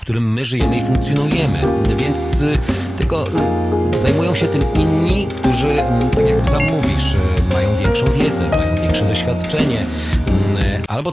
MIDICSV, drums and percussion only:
0, 0, Header, 1, 2, 480
1, 0, Start_track
1, 0, Tempo, 689655
1, 427, Time_signature, 4, 2, 24, 8
1, 7558, End_track
2, 0, Start_track
2, 0, Title_t, "Drums"
2, 425, Note_on_c, 9, 36, 84
2, 425, Note_on_c, 9, 51, 54
2, 494, Note_off_c, 9, 36, 0
2, 494, Note_off_c, 9, 51, 0
2, 662, Note_on_c, 9, 36, 82
2, 731, Note_off_c, 9, 36, 0
2, 807, Note_on_c, 9, 51, 60
2, 877, Note_off_c, 9, 51, 0
2, 912, Note_on_c, 9, 44, 55
2, 912, Note_on_c, 9, 51, 70
2, 918, Note_on_c, 9, 38, 92
2, 981, Note_off_c, 9, 44, 0
2, 981, Note_off_c, 9, 51, 0
2, 988, Note_off_c, 9, 38, 0
2, 1065, Note_on_c, 9, 38, 29
2, 1135, Note_off_c, 9, 38, 0
2, 1287, Note_on_c, 9, 36, 76
2, 1291, Note_on_c, 9, 51, 51
2, 1356, Note_off_c, 9, 36, 0
2, 1360, Note_off_c, 9, 51, 0
2, 1382, Note_on_c, 9, 51, 69
2, 1452, Note_off_c, 9, 51, 0
2, 1621, Note_on_c, 9, 36, 85
2, 1691, Note_off_c, 9, 36, 0
2, 1769, Note_on_c, 9, 51, 46
2, 1773, Note_on_c, 9, 36, 79
2, 1839, Note_off_c, 9, 51, 0
2, 1843, Note_off_c, 9, 36, 0
2, 1869, Note_on_c, 9, 44, 43
2, 1869, Note_on_c, 9, 51, 61
2, 1871, Note_on_c, 9, 38, 100
2, 1938, Note_off_c, 9, 44, 0
2, 1938, Note_off_c, 9, 51, 0
2, 1941, Note_off_c, 9, 38, 0
2, 2104, Note_on_c, 9, 36, 85
2, 2174, Note_off_c, 9, 36, 0
2, 2266, Note_on_c, 9, 51, 52
2, 2336, Note_off_c, 9, 51, 0
2, 2350, Note_on_c, 9, 51, 54
2, 2420, Note_off_c, 9, 51, 0
2, 2733, Note_on_c, 9, 51, 57
2, 2803, Note_off_c, 9, 51, 0
2, 2835, Note_on_c, 9, 44, 58
2, 2835, Note_on_c, 9, 51, 79
2, 2841, Note_on_c, 9, 38, 97
2, 2905, Note_off_c, 9, 44, 0
2, 2905, Note_off_c, 9, 51, 0
2, 2911, Note_off_c, 9, 38, 0
2, 3209, Note_on_c, 9, 36, 78
2, 3214, Note_on_c, 9, 51, 54
2, 3279, Note_off_c, 9, 36, 0
2, 3283, Note_off_c, 9, 51, 0
2, 3307, Note_on_c, 9, 51, 71
2, 3310, Note_on_c, 9, 36, 72
2, 3376, Note_off_c, 9, 51, 0
2, 3380, Note_off_c, 9, 36, 0
2, 3543, Note_on_c, 9, 36, 82
2, 3613, Note_off_c, 9, 36, 0
2, 3689, Note_on_c, 9, 51, 50
2, 3758, Note_off_c, 9, 51, 0
2, 3786, Note_on_c, 9, 44, 46
2, 3786, Note_on_c, 9, 51, 61
2, 3789, Note_on_c, 9, 38, 105
2, 3856, Note_off_c, 9, 44, 0
2, 3856, Note_off_c, 9, 51, 0
2, 3859, Note_off_c, 9, 38, 0
2, 4182, Note_on_c, 9, 51, 51
2, 4252, Note_off_c, 9, 51, 0
2, 4262, Note_on_c, 9, 51, 56
2, 4267, Note_on_c, 9, 36, 97
2, 4332, Note_off_c, 9, 51, 0
2, 4336, Note_off_c, 9, 36, 0
2, 4505, Note_on_c, 9, 36, 89
2, 4574, Note_off_c, 9, 36, 0
2, 4650, Note_on_c, 9, 51, 59
2, 4720, Note_off_c, 9, 51, 0
2, 4754, Note_on_c, 9, 44, 58
2, 4754, Note_on_c, 9, 51, 82
2, 4760, Note_on_c, 9, 38, 99
2, 4824, Note_off_c, 9, 44, 0
2, 4824, Note_off_c, 9, 51, 0
2, 4830, Note_off_c, 9, 38, 0
2, 5130, Note_on_c, 9, 36, 77
2, 5132, Note_on_c, 9, 51, 57
2, 5200, Note_off_c, 9, 36, 0
2, 5202, Note_off_c, 9, 51, 0
2, 5227, Note_on_c, 9, 51, 74
2, 5296, Note_off_c, 9, 51, 0
2, 5465, Note_on_c, 9, 36, 86
2, 5534, Note_off_c, 9, 36, 0
2, 5610, Note_on_c, 9, 51, 52
2, 5616, Note_on_c, 9, 36, 81
2, 5625, Note_on_c, 9, 38, 32
2, 5680, Note_off_c, 9, 51, 0
2, 5685, Note_off_c, 9, 36, 0
2, 5695, Note_off_c, 9, 38, 0
2, 5709, Note_on_c, 9, 44, 50
2, 5709, Note_on_c, 9, 51, 64
2, 5711, Note_on_c, 9, 38, 106
2, 5778, Note_off_c, 9, 44, 0
2, 5778, Note_off_c, 9, 51, 0
2, 5781, Note_off_c, 9, 38, 0
2, 5945, Note_on_c, 9, 36, 85
2, 6015, Note_off_c, 9, 36, 0
2, 6101, Note_on_c, 9, 51, 52
2, 6171, Note_off_c, 9, 51, 0
2, 6189, Note_on_c, 9, 51, 59
2, 6259, Note_off_c, 9, 51, 0
2, 6570, Note_on_c, 9, 51, 66
2, 6640, Note_off_c, 9, 51, 0
2, 6674, Note_on_c, 9, 44, 55
2, 6674, Note_on_c, 9, 51, 79
2, 6680, Note_on_c, 9, 38, 104
2, 6744, Note_off_c, 9, 44, 0
2, 6744, Note_off_c, 9, 51, 0
2, 6750, Note_off_c, 9, 38, 0
2, 6827, Note_on_c, 9, 38, 32
2, 6896, Note_off_c, 9, 38, 0
2, 7050, Note_on_c, 9, 36, 78
2, 7055, Note_on_c, 9, 51, 58
2, 7120, Note_off_c, 9, 36, 0
2, 7125, Note_off_c, 9, 51, 0
2, 7150, Note_on_c, 9, 51, 74
2, 7152, Note_on_c, 9, 36, 73
2, 7220, Note_off_c, 9, 51, 0
2, 7222, Note_off_c, 9, 36, 0
2, 7387, Note_on_c, 9, 36, 90
2, 7457, Note_off_c, 9, 36, 0
2, 7558, End_track
0, 0, End_of_file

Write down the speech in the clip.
którym my żyjemy i funkcjonujemy. Więc y, tylko zajmują się tym inni, którzy, mm, tak jak sam mówisz, y, mają większą wiedzę, mają większe doświadczenie, mm, albo